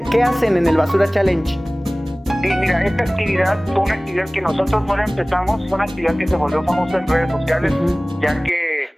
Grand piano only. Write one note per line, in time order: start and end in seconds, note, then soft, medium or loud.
0.07 0.27 B5 medium
0.27 0.67 C#6 loud
0.68 0.87 A#5 loud
0.89 1.64 C#6 loud
2.30 2.49 G#5 loud
2.50 3.05 F#5 loud
3.09 3.35 E5 medium
3.35 3.48 C#5 medium
3.49 3.68 D#5 medium
3.68 5.24 C#5 medium
6.31 6.49 C5 medium
6.52 6.69 D#5 medium
6.72 6.90 F5 medium
6.91 7.09 F#5 medium
7.11 7.29 G5 loud
7.30 7.48 E5 medium
7.52 7.70 D#5 medium
7.71 8.49 C#5 medium